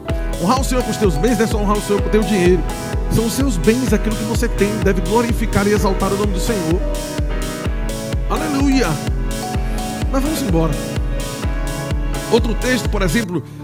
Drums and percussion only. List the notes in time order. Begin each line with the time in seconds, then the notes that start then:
0.10 kick
0.33 open hi-hat
0.57 kick
0.80 open hi-hat
1.04 kick
1.28 open hi-hat
1.51 kick
1.75 open hi-hat
1.99 kick
2.22 open hi-hat
2.34 open hi-hat
2.46 kick
2.69 open hi-hat
2.93 kick
3.17 open hi-hat
3.40 kick
3.64 open hi-hat
3.88 kick
4.11 open hi-hat
4.35 kick
4.58 open hi-hat
4.82 kick
5.06 open hi-hat
5.29 kick
5.53 open hi-hat
5.76 kick
6.00 open hi-hat
6.12 open hi-hat
6.24 kick
6.47 open hi-hat
6.71 kick
6.95 open hi-hat
7.18 kick
7.42 open hi-hat
7.65 kick
7.89 open hi-hat
8.13 kick
8.36 open hi-hat
8.60 kick
8.84 open hi-hat
9.07 kick
9.31 open hi-hat
9.54 kick
9.78 open hi-hat
9.90 open hi-hat
10.02 kick
10.25 open hi-hat
10.49 kick
10.73 open hi-hat
10.96 kick
11.20 open hi-hat
11.44 kick
11.67 open hi-hat
11.91 kick
12.14 open hi-hat
12.38 kick
12.62 open hi-hat
12.85 kick
13.09 open hi-hat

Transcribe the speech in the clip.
Honrar o Senhor com os teus bens não é só honrar o Senhor com o teu dinheiro. São os seus bens, aquilo que você tem, deve glorificar e exaltar o nome do Senhor. Aleluia. Mas vamos embora. Outro texto, por exemplo,